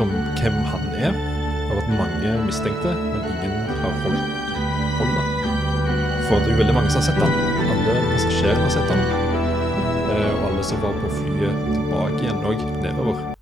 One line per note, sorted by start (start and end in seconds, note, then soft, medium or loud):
0.00 0.14 C#3 medium
0.00 0.10 G3 medium
0.00 0.31 A3 soft
0.00 0.14 B3 soft
0.00 0.12 G4 medium
0.00 0.76 A4 medium
0.00 0.14 B4 soft
0.00 0.11 G5 medium
0.00 1.45 A5 medium
0.09 0.91 D2 medium
0.09 3.67 D3 medium
0.09 0.19 A3 medium
0.09 3.64 A3 medium
0.09 0.73 F#4 medium
0.09 0.19 A4 medium
0.09 3.64 A4 medium
0.09 0.73 F#5 medium
0.09 1.01 F#5 medium
0.09 1.02 F#6 loud
0.32 3.23 A3 medium
0.55 0.64 A3 medium
0.55 1.00 D4 medium
0.55 0.63 A4 medium
0.78 2.79 A4 medium
1.00 1.81 D2 medium
1.00 1.08 A3 medium
1.00 3.01 D4 medium
1.00 1.09 A4 medium
1.00 1.92 A4 medium
1.00 1.91 A5 medium
1.00 1.93 A5 medium
1.00 1.92 A6 loud
1.24 1.68 D5 medium
1.47 1.55 A3 medium
1.47 1.55 A4 medium
1.69 2.13 D5 medium
1.89 2.69 D2 medium
1.89 2.70 D2 medium
1.89 2.00 A3 medium
1.89 2.35 F#4 medium
1.89 2.00 A4 medium
1.89 2.36 F#5 medium
1.89 2.37 F#5 medium
1.89 2.36 F#6 medium
2.14 2.57 D5 medium
2.34 2.44 A3 medium
2.34 3.26 E4 medium
2.34 2.44 A4 medium
2.34 3.24 E5 medium
2.34 3.71 A5 medium
2.34 3.24 E6 loud
2.38 3.23 E5 medium
2.80 3.57 D2 medium
2.80 2.89 A3 medium
2.80 3.71 A4 medium
2.80 2.89 A4 medium
3.02 3.45 D4 medium
3.23 3.31 A3 medium
3.23 3.71 A3 medium
3.23 3.67 F#4 medium
3.23 3.31 A4 medium
3.23 3.66 F#5 medium
3.23 3.68 F#5 medium
3.23 3.68 F#6 medium
3.46 4.11 D4 medium
3.67 4.45 D2 medium
3.67 7.20 D3 medium
3.67 6.99 G3 medium
3.67 3.76 B3 medium
3.67 4.57 G4 medium
3.67 3.76 G4 medium
3.67 6.99 B4 medium
3.67 4.56 G5 loud
3.67 4.54 G5 medium
3.67 4.54 G6 loud
3.91 6.94 G3 medium
4.12 4.20 B3 medium
4.12 6.73 D4 medium
4.12 4.20 G4 medium
4.35 6.50 B4 medium
4.55 5.33 D2 medium
4.55 5.34 D2 medium
4.55 4.64 B3 medium
4.55 4.64 G4 medium
4.55 5.46 B4 loud
4.55 5.44 B5 loud
4.55 5.43 B6 loud
4.79 6.08 D5 medium
4.99 5.08 B3 medium
4.99 5.07 G4 medium
5.43 6.20 D2 medium
5.43 5.52 B3 medium
5.43 5.87 G4 loud
5.43 5.52 G4 medium
5.43 5.88 G5 loud
5.43 5.87 G5 loud
5.43 5.87 G6 loud
5.86 5.96 G3 medium
5.86 5.95 B3 medium
5.86 6.75 F#4 loud
5.86 6.75 F#5 loud
5.86 6.74 F#5 loud
5.86 8.66 B5 medium
5.86 6.73 F#6 loud
6.09 7.20 D5 medium
6.30 7.06 D2 loud
6.30 6.38 G3 medium
6.30 6.38 B3 medium
6.52 8.00 B4 medium
6.72 6.80 B3 medium
6.72 7.20 D4 medium
6.72 6.80 G4 medium
6.72 7.03 G4 loud
6.72 7.18 G5 loud
6.72 7.16 G5 loud
6.72 7.16 G6 loud
6.95 7.57 G3 medium
7.15 7.91 E1 loud
7.15 7.92 E2 loud
7.15 10.73 E3 medium
7.15 7.24 G3 medium
7.15 10.65 G3 loud
7.15 7.24 G4 medium
7.15 7.59 B4 loud
7.15 10.66 B4 loud
7.15 7.59 B5 loud
7.15 7.57 B6 loud
7.37 10.44 E4 medium
7.57 10.22 G3 medium
7.57 7.67 G3 medium
7.57 7.67 G4 medium
7.57 8.46 A4 loud
7.57 8.47 A5 loud
7.57 8.46 A5 loud
7.57 8.45 A6 loud
7.79 8.22 G4 medium
8.01 8.79 E1 loud
8.01 8.79 E2 medium
8.01 8.10 G3 medium
8.01 8.10 G4 medium
8.01 9.76 B4 medium
8.23 9.54 G4 medium
8.45 8.53 G3 medium
8.45 8.92 G4 loud
8.45 8.53 G4 medium
8.45 8.88 G5 loud
8.45 8.92 G5 loud
8.45 8.87 G5 medium
8.45 8.89 G6 loud
8.67 9.10 B5 medium
8.88 9.67 E1 loud
8.88 9.67 E2 loud
8.88 8.97 G3 medium
8.88 9.13 F#4 loud
8.88 8.97 G4 medium
8.88 9.11 F#5 loud
8.88 9.14 F#5 loud
8.88 9.32 G5 medium
8.88 9.11 F#6 loud
9.10 9.35 D4 medium
9.10 9.33 D5 medium
9.10 9.34 D5 medium
9.10 10.73 B5 medium
9.10 9.33 D6 loud
9.33 9.41 G3 medium
9.33 10.25 E4 loud
9.33 9.41 G4 medium
9.33 10.23 E5 loud
9.33 10.25 E5 medium
9.33 10.73 G5 medium
9.33 10.23 E6 loud
9.56 9.99 G4 medium
9.76 10.58 E1 medium
9.76 10.58 E2 medium
9.76 9.84 G3 medium
9.76 9.84 G4 medium
9.76 10.73 B4 medium
10.00 10.73 G4 medium
10.22 10.30 G3 medium
10.22 10.73 G3 medium
10.22 10.71 C#4 medium
10.22 10.31 G4 medium
10.22 10.69 C#5 medium
10.22 10.56 C#5 medium
10.22 10.69 C#6 loud
10.45 10.73 E4 medium
10.69 11.53 D2 medium
10.69 13.34 D3 medium
10.69 13.34 F#3 medium
10.69 10.77 A3 medium
10.69 13.34 D4 medium
10.69 10.77 F#4 medium
10.69 13.34 A4 medium
10.69 13.34 D5 medium
10.69 13.34 D6 medium
10.93 13.34 A3 medium
11.16 11.25 A3 medium
11.16 13.34 D4 medium
11.16 11.24 F#4 medium
11.42 13.34 F#4 medium
11.64 12.47 D2 medium
11.64 11.73 A3 medium
11.64 11.73 F#4 medium
11.64 13.34 A4 medium
11.89 13.27 D5 medium
12.12 12.20 A3 medium
12.12 12.20 F#4 medium
12.12 12.57 F#5 medium
12.36 12.80 A5 medium
12.58 13.34 D2 medium
12.58 12.66 A3 medium
12.58 12.66 F#4 medium
12.58 13.03 F#5 medium
12.82 13.34 A5 medium
13.04 13.12 A3 medium
13.04 13.12 F#4 medium
13.04 13.34 F#5 medium
13.28 13.34 D5 medium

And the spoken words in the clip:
om hvem han er. Det har vært mange mistenkte, men ingen har holdt hold. da. For det er jo veldig mange som har sett han. Alle passasjerene har sett han. Eh, og alle som var på flyet tilbake igjen og nedover,